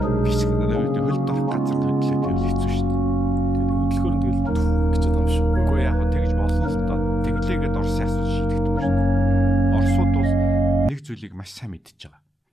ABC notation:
X:1
M:3/4
L:1/16
Q:1/4=83
K:F#
V:1 name="Pipe organ"
G6 F D E4 | F8 z4 | [K:Ebm] B6 d2 c4 | B4 B8 |
d6 f2 e4 |]
V:2 name="Pipe organ" clef=bass
[B,,,B,,F,G,=D]4 [C,F,A,C]4 [C,G,B,C]4 | [F,,,F,,F,A,C]12 | [K:Ebm] [E,,,E,,G,B,E]12 | [G,,,G,,G,B,E]12 |
[G,,,G,,G,B,D]12 |]